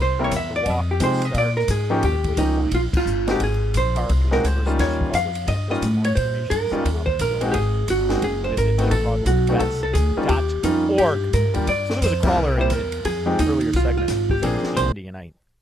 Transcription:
Already playing: C2
0.02 C5
0.19 G3 A#3 C4 E4 A#4
0.24 C#5
0.31 E2, kick, hi-hat pedal, ride
0.36 E5
0.56 D5
0.66 F2, kick, ride
0.70 D#5
0.91 G4
1.00 C3 F3 G#3 C4 D#4 G4 C5, kick, hi-hat pedal, ride
1.22 D#5, ride
1.34 A#2, kick, ride
1.38 D5
1.57 A#4
1.68 G#2 G#4, kick, hi-hat pedal, ride
1.90 F3 A#3 C#4 D#4 G4
2.03 D#2 G4, kick, ride
2.24 kick, ride
2.37 C#2 F3 A#3 C#4 D#4 G4, kick, hi-hat pedal, ride
2.71 A#1 F4, kick, ride
2.93 F4, muted upright bass stroke, kick, crash
3.05 G1, hi-hat pedal
3.27 G#3 A#3 C4 D#4 F#4 G4, snare, ride
3.40 G#1 G#4, kick, ride
3.74 A#1 C5, kick, hi-hat pedal, ride
3.96 ride
4.09 C2, kick, ride
4.31 G#3 A#3 C4 D#4 F#4 A#4, snare
4.44 C#2 C5, kick, hi-hat pedal, ride
4.66 G3 A#3 C#4 D#4 F4
4.79 D#2 C#5, kick, snare, ride
5.01 kick
5.13 F2 F5, kick, hi-hat pedal, ride
5.35 ride
5.48 G2 D#5, kick, ride
5.70 G3 A#3 C#4 D#4 F4 D#5
5.82 A2, kick, hi-hat pedal, ride
6.04 C#5, ride
6.15 A#2 C5, kick, ride
6.50 G2 A#4, kick, hi-hat pedal, ride
6.71 G3 A#3 C#4 D#4 F4, muted upright bass stroke
6.85 D#2, kick, ride
7.06 C5, kick
7.19 A#1 A#4, kick, hi-hat pedal, ride
7.41 G#3 A#3 C4 D#4 F#4, ride
7.51 G#1 G4 G#4, kick, ride
7.88 G1 F#4, kick, hi-hat pedal, ride
8.09 G#3 A#3 C4 D#4 F#4, snare, ride
8.22 F#1 G#4, kick, ride
8.44 C5
8.57 G#1 A#4, kick, hi-hat pedal, ride
8.78 A3 B3 C4 D#4 F#4, ride
8.91 A1 A4, kick, ride
9.25 B1 F#4, kick, hi-hat pedal, ride
9.47 A3 B3 C4 D#4 F#4, ride
9.59 C2 A4, kick, ride
9.83 A4
9.94 D2 G#4, kick, hi-hat pedal, ride
10.16 G3 A#3 C#4 D#4 F4, muted upright bass stroke
10.29 D#2 G4, kick, ride
10.63 F2 G3 A#3 C#4 D#4 F4, kick, hi-hat pedal, ride
10.98 G2 G4, kick, ride
11.33 G#2 A#4, kick, hi-hat pedal, ride
11.45 G2
11.54 D#2 G3 A#3 D4 F4 G4, ride
11.67 G2 D5, kick, ride
11.90 snare
12.01 F2 C5, kick, hi-hat pedal, ride
12.23 G3 A#3 C4 E4 G4 A#4, kick, crash
12.35 C2
12.57 G3 A#3 C4 E4 G4 C5
12.70 E2 A#4, kick, hi-hat pedal, ride
12.92 ride
13.05 F2 G#4, kick, ride
13.26 F3 G#3 C4 D#4 G4
13.39 D#2 D#4, kick, hi-hat pedal, ride
13.61 ride
13.73 C2 F4, kick, ride
13.97 F4
14.08 G#1, kick, snare, hi-hat pedal, ride
14.30 G4, kick
14.42 A#1 F3 A#3 C4 D4 G#4, kick, ride
14.64 muted upright bass stroke, snare
14.76 C2 C5, kick, hi-hat pedal, ride

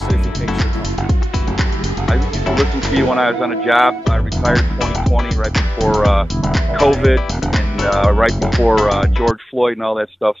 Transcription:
Already playing: E4 F#4 A4, riser
0.10 F#2, kick, closed hi-hat
0.23 closed hi-hat
0.35 F#1 C#3 F#3 A3 E4, open hi-hat
0.48 F#1 C#3 F#3 A3 E4 F#4 A4, closed hi-hat
0.60 F#2, kick, clap, closed hi-hat
0.73 C#3 F#3 A3 E4, closed hi-hat
0.84 F#1, open hi-hat
0.98 F#1 F#5, closed hi-hat
1.09 muted clean electric guitar stroke, kick, closed hi-hat
1.22 muted clean electric guitar stroke, closed hi-hat
1.34 F#1 C#3 F#3 A3 E4 F#4 B4, kick, open hi-hat
1.47 F#1 C#3 F#3 A3 E4, closed hi-hat
1.58 F#2 E4 F#4 A4, kick, clap, closed hi-hat
1.72 C#3 F#3 A3 E4, closed hi-hat
1.83 F#1, muted clean electric guitar stroke, open hi-hat
1.97 F#1 F#5, closed hi-hat
2.08 F#2 E4 F#4 B4 F#5, kick, closed hi-hat
2.22 closed hi-hat
2.33 F#1 C#3 F#3 A3 E4, open hi-hat
2.46 F#1 C#3 F#3 A3 E4 F#4 A4, closed hi-hat
2.58 F#2 F#5, kick, clap, closed hi-hat
2.72 closed hi-hat
2.82 F#1 C#3 F#3 A3 E4, clap, open hi-hat
2.96 F#1 C#3 F#3 A3 E4, closed hi-hat
3.07 F#5, swell
3.32 F#5
3.57 F#5
3.82 F#5
4.07 E2 E4 G4 B4 D5, kick, closed hi-hat, sub drop
4.31 E1 D3 G3 B3 E4, muted clean electric guitar stroke, open hi-hat
4.45 E1 D3 G3 B3 E4, closed hi-hat
4.57 E2, kick, clap, closed hi-hat
4.69 D3 G3 B3 E4
4.81 E1 E4 G4 B4 D5, open hi-hat
4.94 E1 G5, closed hi-hat
5.06 E2, muted clean electric guitar stroke, kick, closed hi-hat
5.19 E4 G4 B4 D5
5.31 E1, kick, open hi-hat
5.44 E1, muted clean electric guitar stroke, closed hi-hat
5.55 E2 E4 G4 B4 D5, kick, clap, closed hi-hat
5.80 E1 D3 G3 B3 E4, open hi-hat
5.94 E1, closed hi-hat
6.05 E2 E4 G4 B4 D5, kick, closed hi-hat
6.30 E1 D3 G3 B3 E4, muted clean electric guitar stroke, open hi-hat
6.43 E1 D3 G3 B3 E4, closed hi-hat
6.55 E2 E5, kick, clap, closed hi-hat
6.68 D3 G3 B3 E4
6.79 E1 E4 G4 B4 D5, clap, open hi-hat
6.93 E1 D5, closed hi-hat
7.04 E2, muted clean electric guitar stroke, kick, closed hi-hat
7.17 E4 G4 B4 D5
7.29 E1, open hi-hat
7.42 E1 D3 G3 B3 F#5, muted clean electric guitar stroke, closed hi-hat
7.53 E2 E4 G4 B4 E5, kick, clap, closed hi-hat
7.78 F#1 E4 F#4 A4 C#5, open hi-hat
7.92 F#1, closed hi-hat
8.04 F#2, kick, closed hi-hat
8.28 F#1 C#3 F#3 A3 E4, muted clean electric guitar stroke, open hi-hat
8.41 F#1 C#3 F#3 A3 E4, closed hi-hat
8.53 F#2, kick, clap, closed hi-hat
8.66 C#3 F#3 A3 E4
8.77 F#1 E4 F#4 A4 E5, open hi-hat
8.91 F#1 F#5, closed hi-hat
9.03 F#2, muted clean electric guitar stroke, kick, closed hi-hat
9.16 E4 F#4 A4 B4
9.28 F#1, kick, open hi-hat

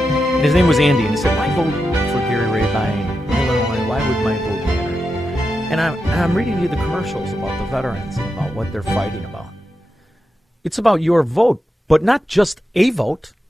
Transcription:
Already playing: E3 C4 C5 C6
0.09 C2 C4 C5 E5, taiko mid
0.33 C2 C4 G4 C5
0.55 G1 G2 D3 B3 D4 B4 D5 G5 B5, taiko
0.78 G1 D4 B4 D5
1.01 G1 A3 D4 G4 A4 B4 A5
1.23 G1 G3 D4 G4 B4 D5 G5, taiko
1.47 G1 D4 B4 D5, taiko mid
1.70 G1 F3 D4 F4 G4 B4 F5, taiko mid
1.92 G1 G3 D4 G4 B4 D5 G5, taiko
2.38 G1 D4 G4 B4
2.60 G1 D4 B4 D5 G5, taiko
2.83 G1 D4 B4 D5, taiko mid
3.06 G1 D4 G4 B4
3.28 F1 C3 A3 B3 A4 B4 F5 B5 C6, taiko
3.52 F1 A3 A4 C5 A5
3.74 F1 A3 A4 F5 A5
3.78 A4
3.97 F1 A3 A4 F5 A5 C6, taiko
4.20 F1 A3 A4 C5 A5
4.43 F1 A3 A4 F5
4.65 F1 F3 A3 F4 A4 F5 C6, taiko
5.12 F1 A3 A4 F5
5.34 F1 A3 A4 F5 A5 C6, taiko
5.58 F1 A3 A4 C5 A5
5.82 F1 A3 A4 F5
6.02 G1 G2 G3 D4 G4 B4 D5 G5 B5, taiko
6.07 D3 B3
6.29 G1 D4 B4 G5
6.52 G1 D4 G4 B4 D5
6.76 G1 D4 B4 D5 B5, taiko
6.99 G1 D4 B4 G5
7.23 G1 D4 G4 B4 D5
7.46 G1 D4 B4 D5 B5, taiko
7.93 G1 D4 G4 B4 D5
8.16 G1 D4 B4 D5 B5, taiko low-mid
8.39 G1 D4 B4 G5, taiko mid
8.63 G1 D4 G4 B4 D5, taiko low
8.84 G1 G2 D3 G3 B3 D4 G4 B4 D5 G5

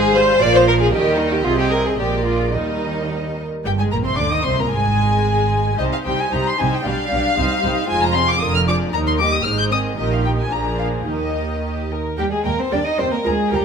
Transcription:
Already playing: G#1 G#2 G#3 G#4 C5 F5
0.14 G3 C5
0.41 A#1 A#2 F3 A#4 D5 F5
0.55 C5
0.68 A#4
0.81 G#4
0.93 D#2 D#3 G3 G4 A#4 D#5
1.18 D#4
1.32 G4
1.44 C2 C3 C4 F4 G#4 D#5
1.59 G4
1.71 A#4
1.86 G#4
1.98 A#1 A#2 G#3 G4 A#4 D5
2.27 F4
2.54 D#2 G3 D#4 A#4 D#5
3.65 G1 G2 G3 G4 G5
3.79 G#2 G#3 G#4 G#5
3.92 A#1 A#2 A#3 A#4 A#5
4.04 C3 C4 C5 C6
4.17 D2 D3 D4 D5 D6
4.32 D#3 D#4 D#5 D#6
4.44 C2 C3 C4 C5 C6
4.59 A#2 A#3 A#4 A#5
4.72 G#1 G#2 G#3 G#4 G#5
5.79 C2 C3 G3 D#4 G4 C5 D#5
5.93 F5
6.05 C2 C3 G3 D#4 G4 C5 G5
6.21 G#5
6.31 C2 C3 G3 D#4 G4 C5 A#5
6.48 C6
6.59 C2 C3 G3 D#4 G4 C5 G#5
6.73 G5
6.85 B1 B2 G3 D4 G4 D5 F5
7.11 B1 B2 G3 D4 G4 D5
7.37 C2 C3 G3 D#4 G4 C5
7.63 C2 C3 G3 D#4 G4 C5
7.89 F1 F2 G#3 F4 C5 G#5
8.04 A#5
8.15 F3 C4 G#4 F5 C6
8.30 D6
8.40 F1 F2 D3 F4 A#4 D#6
8.55 F6
8.67 F3 D4 G#4 D5 D6
8.93 D#2 A#3 D#4 A#4 A#5
9.08 C6
9.19 G3 A#3 G4 D#5 D6
9.34 D#6
9.44 G#1 G#2 G#3 D#4 C5 F6
9.59 G6
9.72 D#3 C4 G#4 D#5 D#6
9.98 A#1 A#2 D#3 D#4 G4 A#4 D#5
10.13 F5
10.26 G5
10.40 G#5
10.51 A#1 A#2 F3 D4 G#4 A#4 A#5
10.79 F5
11.05 D#2 D#3 D#4 G4 A#4 D#5
11.63 G4
11.91 A#4
12.18 D#2 G3 G4 A#4 G5
12.32 G#3 G#4
12.45 D#2 G3 A#3 A#4 G5
12.59 C4 C5
12.71 D#2 G3 D4 A#4 D5 G5
12.86 D#4 D#5
12.98 D#2 G3 C4 A#4 C5 G5
13.12 A#3 A#4
13.24 D2 F3 G#3 G#4 A#4 A#5
13.51 D2 F3 G3 G4 A#4 A#5

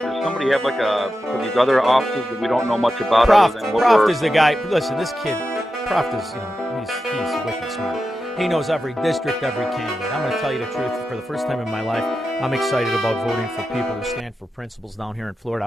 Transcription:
0.03 B3 E4 G4
0.21 G3
0.50 B3
0.64 B3 E4 G4
0.81 B3
0.95 A3
1.11 A3
1.23 A3 C4 D4 F#4
1.40 B3
1.69 A3
1.82 A3 C4 D4 F#4
1.99 B3
2.42 B3 E4 G4
2.57 G3
2.87 B3
3.01 B3 E4 G4
3.18 B3
3.33 A3
3.61 A3 C4 D4 F#4
3.77 D4
4.06 E4
4.21 A3 C4 D4 F#4
4.37 B3
4.80 B3 E4 G4
4.97 D4
5.25 E4
5.40 B3 E4 G4
5.55 A3
5.72 B3
5.85 B3
5.99 B3 E4 G4
6.15 A3
6.30 G3
6.58 B3 E4 G4
6.89 G3 B3
7.03 G3 B3
7.18 B3 E4 G4
7.32 B3 D#4
7.47 B3 E4
7.62 G3 B3
7.78 B3 E4 G4
7.91 F#3 A3
8.21 G3 B3
8.36 G3 B3 E4 G4
8.97 B3 E4 G4
9.27 F#3 B3
9.41 G3 B3
9.56 B3 D#4 F#4
9.70 B3 D#4
9.87 D#4 F#4
10.01 G3 B3
10.15 B3 D#4 F#4
10.30 F#3 A3
10.60 G3 B3
10.74 F#3 B3 D#4 F#4
11.34 B3 D#4 F#4
11.64 B3 E4
11.93 B3 D#4 E4 G4
12.24 B3 E4
12.52 B3 E4 G4
12.84 E4 G4
13.11 B3 E4 G4
13.28 D#4 F#4
13.42 B3 E4
13.57 C4 E4
13.70 G3 B3 E4 G4
14.01 F#3 B3
14.16 G3 B3

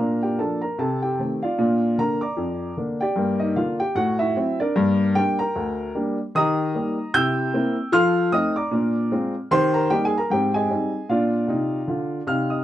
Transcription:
Already playing: A#2 A#4 F5 A#5
0.00 D4
0.23 G4 G5
0.38 F3 A#3 D4 A4 A5
0.61 A#4 A#5
0.78 C3 A4 A5
1.02 G4 G5
1.19 D#3 A3 C4
1.43 F4 D5 F5
1.58 A#2 D4
1.98 D3 A#3 D4 A#4 A#5
2.21 D5 A#5 D6
2.37 F2
2.77 D3 A#3 D4
3.01 G4 D5 G5
3.16 G2 A#3
3.39 D#4 D#5
3.56 D3 A#3 D4 F4 F5
3.80 G4 G5
3.95 A2 F#4 F#5
4.19 E4 E5
4.36 F#3 C4
4.60 D4 A#4 D5
4.76 G2 A#3
5.15 G3 A#3 D4 G4 G5
5.39 A#4 G5 A#5
5.55 D2
5.95 G3 A#3 D4
6.35 D#3 G4 D#5 A#5 D#6
6.75 G3 A#3 D#4
7.14 C3 E4 G5 E6 G6
7.54 A#3 C4 E4
7.92 F3 A4 F5 C6 F6
8.32 A3 C4 D#4 D#5 D#6
8.56 D5 A#5 D6
8.71 A#2 D4
9.12 G#3 C4 F4
9.51 D#3 G4 C5 C6
9.74 A#4 A#5
9.90 G3 A#3 D#4 G4 G5
10.05 G#4 G#5
10.18 A#4 A#5
10.30 G#2 C4 G4 G5
10.54 G#4 D#5 G#5
10.70 G3 C4 D#4
11.09 A#2 D4 F4 D5 F5
11.48 C3 D#4
11.87 D3 F4
12.27 C3 D#4 F5 F6
12.50 D#5 D#6

